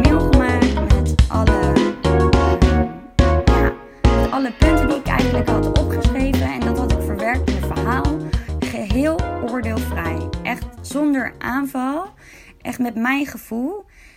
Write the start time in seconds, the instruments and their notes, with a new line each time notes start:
0.05 analog synth bass F1, clean electric guitar D#4, tine electric piano D#4 F4 G#4 A#4, kick, closed hi-hat
0.12 tine electric piano B4
0.20 closed hi-hat
0.33 clean electric guitar C#4, kick, closed hi-hat
0.48 analog synth bass F2, muted clean electric guitar stroke, closed hi-hat
0.62 analog synth bass C#2, muted clean electric guitar stroke, snare
0.77 clean electric guitar D#4
0.90 analog synth bass D#2, clean electric guitar B3, kick, closed hi-hat
1.06 closed hi-hat
1.19 analog synth bass F2, kick, closed hi-hat
1.34 analog synth bass F2, closed hi-hat
1.47 clean electric guitar A#3, tine electric piano D#4 F4 G#4 B4, kick, closed hi-hat
1.62 analog synth bass C#2, closed hi-hat
1.76 analog polysynth G#3 F4 B4, snare
2.04 analog synth bass D#2, analog polysynth A#3 F#4 C#5, clean electric guitar A#3, tine electric piano C#4 F4 F#4 A#4, closed hi-hat
2.20 closed hi-hat
2.33 analog synth bass D#2, analog polysynth A#3 F#4 C#5, tine electric piano C#4 F4 F#4 A#4, kick, snare, crash
2.61 analog synth bass D#2, analog polysynth A#3 F#4 C#5, tine electric piano A#3 F#4, kick, snare
3.19 analog synth bass D#2, analog polysynth A#3 F#4 C#5, tine electric piano F4 C#5, kick, snare
3.47 analog synth bass A#1, analog polysynth A#3 G#4 C#5, tine electric piano C#4 F4 G#4 A#4, kick, snare
4.04 analog synth bass A#1, analog polysynth A#3 G#4 C#5, tine electric piano C#4 F4 G#4 A#4, kick, snare, crash
4.62 analog synth bass F1, tine electric piano D#4 F4 G#4 B4, clean electric guitar D#4, analog polysynth F4 F5, kick, closed hi-hat
4.77 closed hi-hat
4.90 clean electric guitar C#4, closed hi-hat
5.05 analog synth bass F1, analog polysynth C#4 C#5, muted clean electric guitar stroke, closed hi-hat
5.19 analog synth bass F1, analog polysynth B3 B4, muted clean electric guitar stroke, snare
5.34 clean electric guitar D#4, tine electric piano G#4 B4
5.47 analog synth bass G#1, clean electric guitar B3, tine electric piano D#4 F4 G#4 A#4, closed hi-hat
5.63 closed hi-hat
5.76 analog synth bass F2, kick, closed hi-hat
5.91 analog polysynth A#3 A#4
6.05 clean electric guitar A#3, analog polysynth B3 B4, kick, closed hi-hat
6.20 analog synth bass F1, closed hi-hat
6.33 analog synth bass F2, snare
6.48 closed hi-hat
6.61 analog synth bass D#2, clean electric guitar A#3, tine electric piano C#4 F4 F#4 A#4, closed hi-hat
6.77 analog synth bass C#2, closed hi-hat
6.90 analog synth bass D#2, clean electric guitar D#4, kick, closed hi-hat
7.19 clean electric guitar C#4, closed hi-hat
7.34 analog synth bass D#2, muted clean electric guitar stroke, closed hi-hat
7.47 analog synth bass C#2, muted clean electric guitar stroke, snare
7.63 clean electric guitar D#4, tine electric piano F#4 A#4, closed hi-hat
7.76 analog synth bass D#2, tine electric piano C#4 F4 F#4 A#4, clean electric guitar C#4, closed hi-hat
7.91 closed hi-hat
8.05 analog synth bass D#3, kick, closed hi-hat
8.20 closed hi-hat
8.33 clean electric guitar A#3, kick, closed hi-hat
8.48 analog synth bass D#2, closed hi-hat
8.62 snare
8.90 analog synth bass D#2, clean electric guitar A#3, kick, closed hi-hat
9.06 closed hi-hat
9.19 analog synth bass F2, tine electric piano D#4 F4 G#4 B4, clean electric guitar D#4, analog polysynth F4 F5, kick, closed hi-hat
9.48 clean electric guitar C#4, closed hi-hat
9.63 analog synth bass F2, analog polysynth C#4 C#5, muted clean electric guitar stroke, closed hi-hat
9.76 analog synth bass D#2, analog polysynth B3 B4, muted clean electric guitar stroke, snare
9.91 clean electric guitar D#4, tine electric piano G#4 B4
10.05 analog synth bass F2, clean electric guitar B3, tine electric piano D#4 F4 G#4 B4, closed hi-hat
10.20 closed hi-hat
10.33 analog synth bass F3, kick, closed hi-hat
10.48 analog polysynth A#3 A#4
10.61 clean electric guitar A#3, analog polysynth B3 B4, kick, closed hi-hat
10.77 analog synth bass F2, closed hi-hat
10.91 analog synth bass F3, snare
11.19 analog synth bass D#2, clean electric guitar A#3, tine electric piano C#4 F4 F#4 A#4, closed hi-hat
11.34 analog synth bass C#2, closed hi-hat
11.47 analog synth bass D#2, clean electric guitar D#4, kick, closed hi-hat
11.76 clean electric guitar C#4, closed hi-hat
11.91 analog synth bass D#2, muted clean electric guitar stroke, closed hi-hat
12.04 analog synth bass C#2, muted clean electric guitar stroke, snare
12.20 clean electric guitar D#4, tine electric piano F#4 A#4
12.33 analog synth bass D#2, tine electric piano C#4 F4 F#4 A#4, clean electric guitar C#4, closed hi-hat
12.48 closed hi-hat
12.62 analog synth bass D#3, kick, snare
12.77 snare
12.90 clean electric guitar A#3, snare
13.05 analog synth bass D#2, snare
13.19 analog synth bass D#3, tine electric piano C#4 A#4
13.34 analog synth bass D#2, tine electric piano F4 C#5, snare
13.47 clean electric guitar A#3, tine electric piano F#4 D#5, snare
13.63 analog synth bass C#2, tine electric piano G#4 F5, snare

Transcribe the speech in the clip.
mail gemaakt met alle, uh, ja, met alle punten die ik eigenlijk had opgeschreven. En dat had ik verwerkt in een verhaal. Geheel oordeelvrij. Echt zonder aanval. Echt met mijn gevoel.